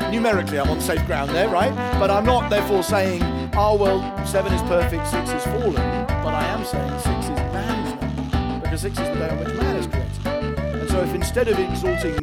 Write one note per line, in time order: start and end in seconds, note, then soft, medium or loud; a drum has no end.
0.00 0.20 C2 medium
0.00 0.23 C4 medium
0.00 0.24 E4 medium
0.00 0.09 E4 medium
0.00 0.24 G4 medium
0.00 bombo rim medium
0.00 cowbell medium
0.00 high conga medium
0.00 short guiro medium
0.17 0.47 C4 medium
0.17 short guiro medium
0.32 0.58 G2 medium
0.32 cowbell medium
0.32 high conga soft
0.32 low conga medium
0.32 long guiro medium
0.49 bombo rim medium
0.64 0.90 E2 medium
0.64 0.87 C4 medium
0.64 0.87 E4 medium
0.64 0.88 F#4 medium
0.64 bombo low medium
0.64 bombo rim medium
0.64 cowbell medium
0.64 high conga medium
0.64 low conga medium
0.64 low timbale medium
0.64 short guiro medium
0.80 short guiro medium
0.97 1.48 C2 medium
0.97 bombo low medium
0.97 cowbell loud
0.97 high conga soft
0.97 low conga medium
0.97 long guiro medium
1.13 high conga medium
1.28 1.36 C4 medium
1.28 1.51 C4 medium
1.28 1.52 E4 medium
1.28 1.52 G4 medium
1.28 bombo rim medium
1.28 cowbell medium
1.28 high conga medium
1.28 short guiro medium
1.44 1.74 A3 medium
1.44 short guiro medium
1.60 1.86 G2 medium
1.60 cowbell medium
1.60 high conga soft
1.60 low conga medium
1.60 long guiro medium
1.76 2.10 B3 loud
1.76 high conga medium
1.93 2.18 E2 medium
1.93 2.15 C4 medium
1.93 2.15 E4 medium
1.93 2.16 G4 medium
1.93 bombo low medium
1.93 bombo rim medium
1.93 cowbell medium
1.93 high conga medium
1.93 low timbale medium
1.93 short guiro medium
2.08 2.24 C4 medium
2.08 short guiro medium
2.24 2.76 C2 medium
2.24 2.32 E4 loud
2.24 bombo low medium
2.24 cowbell loud
2.24 high conga soft
2.24 low conga medium
2.24 long guiro medium
2.40 2.47 D4 loud
2.40 high conga medium
2.56 2.79 C4 medium
2.56 2.64 D4 medium
2.56 2.80 E4 medium
2.56 2.80 G4 medium
2.56 bombo rim medium
2.56 cowbell medium
2.56 high conga medium
2.56 short guiro medium
2.73 3.03 E4 medium
2.73 short guiro medium
2.89 3.14 G2 medium
2.89 cowbell medium
2.89 high conga soft
2.89 low conga medium
2.89 long guiro medium
3.05 bombo rim medium
3.05 high conga medium
3.21 3.47 E2 loud
3.21 3.43 C4 medium
3.21 3.44 E4 medium
3.21 3.44 G4 medium
3.21 bombo low medium
3.21 bombo rim medium
3.21 cowbell medium
3.21 high conga medium
3.21 low timbale medium
3.21 short guiro medium
3.37 short guiro medium
3.53 4.05 G1 medium
3.53 bombo low medium
3.53 cowbell loud
3.53 high conga soft
3.53 low conga medium
3.53 long guiro medium
3.85 3.93 B3 medium
3.85 4.08 B3 medium
3.85 4.08 D4 medium
3.85 4.08 G4 medium
3.85 bombo rim medium
3.85 cowbell medium
3.85 high conga loud
3.85 short guiro medium
4.00 4.35 G3 medium
4.00 short guiro medium
4.17 4.43 D2 medium
4.17 cowbell medium
4.17 high conga soft
4.17 low conga medium
4.17 long guiro medium
4.33 4.65 A3 loud
4.33 bombo rim medium
4.49 4.75 B1 loud
4.49 4.72 B3 medium
4.49 4.72 D4 medium
4.49 4.72 A4 medium
4.49 bombo low medium
4.49 bombo rim medium
4.49 cowbell medium
4.49 high conga medium
4.49 low conga medium
4.49 short guiro medium
4.64 4.79 B3 medium
4.64 short guiro medium
4.80 5.33 G1 medium
4.80 4.87 B3 loud
4.80 bombo low medium
4.80 cowbell loud
4.80 high conga soft
4.80 low conga medium
4.80 long guiro medium
4.95 5.11 D4 loud
5.12 5.35 B3 medium
5.12 5.20 D4 loud
5.12 5.35 D4 medium
5.12 5.36 F#4 medium
5.12 bombo rim medium
5.12 cowbell medium
5.12 high conga medium
5.12 short guiro medium
5.27 5.58 B3 medium
5.27 short guiro medium
5.44 5.71 D2 medium
5.44 cowbell medium
5.44 high conga soft
5.44 low conga medium
5.44 long guiro medium
5.61 bombo rim medium
5.61 high conga medium
5.76 6.03 B1 medium
5.76 6.10 B3 loud
5.76 5.99 B3 medium
5.76 6.00 D4 medium
5.76 6.00 G4 medium
5.76 bombo low medium
5.76 bombo rim medium
5.76 cowbell medium
5.76 high conga medium
5.76 low conga medium
5.76 low timbale medium
5.76 short guiro medium
5.92 short guiro medium
6.08 6.60 G1 medium
6.08 6.25 D4 loud
6.08 bombo low medium
6.08 cowbell loud
6.08 high conga soft
6.08 low conga medium
6.08 long guiro medium
6.26 6.59 D4 loud
6.26 high conga medium
6.41 6.64 B3 medium
6.41 6.64 D4 medium
6.41 6.64 F#4 medium
6.41 bombo rim medium
6.41 cowbell medium
6.41 high conga medium
6.41 short guiro medium
6.57 6.89 B3 medium
6.57 short guiro medium
6.72 6.99 D2 medium
6.72 cowbell medium
6.72 high conga soft
6.72 low conga medium
6.72 long guiro medium
6.89 7.06 B3 medium
6.89 bombo rim medium
7.05 7.31 B1 medium
7.05 7.23 A3 medium
7.05 7.28 B3 medium
7.05 7.28 D4 medium
7.05 7.28 G4 medium
7.05 bombo low medium
7.05 bombo rim medium
7.05 cowbell medium
7.05 high conga medium
7.05 low conga medium
7.05 low timbale medium
7.05 short guiro medium
7.21 7.70 B3 medium
7.21 short guiro medium
7.37 7.89 G1 medium
7.37 bombo low medium
7.37 cowbell loud
7.37 high timbale loud
7.37 long guiro medium
7.53 high conga medium
7.53 high timbale medium
7.69 7.92 B3 medium
7.69 7.92 D4 medium
7.69 7.92 A4 medium
7.69 bombo rim medium
7.69 cowbell medium
7.69 high conga loud
7.69 low timbale medium
7.69 short guiro medium
7.85 low timbale medium
7.85 short guiro medium
8.01 8.27 D2 medium
8.01 cowbell medium
8.01 high conga soft
8.01 low conga medium
8.01 low timbale medium
8.01 long guiro medium
8.18 low timbale medium
8.33 8.59 B1 medium
8.33 8.56 B3 medium
8.33 8.56 D4 medium
8.33 8.56 G4 medium
8.33 bombo low medium
8.33 bombo rim medium
8.33 cowbell medium
8.33 high conga medium
8.33 low conga medium
8.33 low timbale medium
8.33 short guiro medium
8.49 low timbale medium
8.49 short guiro medium
8.65 9.04 G1 loud
8.65 bombo low medium
8.65 cowbell medium
8.65 high conga soft
8.65 long guiro medium
8.82 high conga medium
8.97 9.20 B3 medium
8.97 9.20 D4 medium
8.97 9.20 G4 medium
8.97 9.16 D5 loud
8.97 bombo rim medium
8.97 cowbell medium
8.97 high conga medium
8.97 short guiro medium
9.13 9.27 D2 medium
9.13 9.28 A4 medium
9.13 short guiro medium
9.29 9.55 D2 medium
9.29 9.45 D5 medium
9.29 cowbell medium
9.29 high conga soft
9.29 low conga medium
9.29 long guiro medium
9.45 9.60 A4 medium
9.45 bombo rim medium
9.45 high conga medium
9.60 9.87 D2 medium
9.60 9.84 B3 medium
9.60 9.84 D4 medium
9.60 9.92 G4 medium
9.60 9.85 A4 medium
9.60 bombo low medium
9.60 bombo rim medium
9.60 cowbell medium
9.60 high conga medium
9.60 low timbale medium
9.60 short guiro medium
9.77 short guiro medium
9.92 10.32 G1 loud
9.92 bombo low medium
9.92 cowbell medium
9.92 high conga soft
9.92 low conga medium
9.92 long guiro medium
10.25 10.48 B3 medium
10.25 10.49 D4 medium
10.25 10.49 A4 medium
10.25 10.41 D5 loud
10.25 bombo rim medium
10.25 cowbell medium
10.25 high conga medium
10.25 short guiro medium
10.41 10.55 D2 medium
10.41 10.56 A4 medium
10.41 short guiro medium
10.57 10.83 D2 medium
10.57 10.75 D5 medium
10.57 cowbell medium
10.57 high conga soft
10.57 low conga medium
10.57 long guiro medium
10.73 10.91 A4 medium
10.73 bombo rim medium
10.73 high conga medium
10.89 11.15 D2 medium
10.89 11.12 B3 medium
10.89 11.12 D4 medium
10.89 11.21 G4 medium
10.89 11.13 G4 medium
10.89 bombo low medium
10.89 bombo rim medium
10.89 cowbell medium
10.89 high conga medium
10.89 low conga medium
10.89 low timbale medium
10.89 short guiro medium
11.05 short guiro medium
11.21 11.60 E1 loud
11.21 bombo low medium
11.21 cowbell loud
11.21 high conga soft
11.21 long guiro medium
11.38 high conga medium
11.53 11.76 B3 medium
11.53 11.76 E4 medium
11.53 11.76 G4 medium
11.53 bombo rim medium
11.53 cowbell medium
11.53 high conga medium
11.53 short guiro medium
11.69 11.82 B1 medium
11.69 short guiro medium
11.85 12.11 B1 medium
11.85 12.04 E5 loud
11.85 cowbell medium
11.85 high conga soft
11.85 low conga medium
11.85 long guiro medium
12.03 12.19 B4 medium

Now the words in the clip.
numerically, I'm on safe ground there, right? But I'm not therefore saying, oh, well, seven is perfect, six is fallen. But I am saying six is man's number, because six is the day on which man is created. And so, if instead of exalting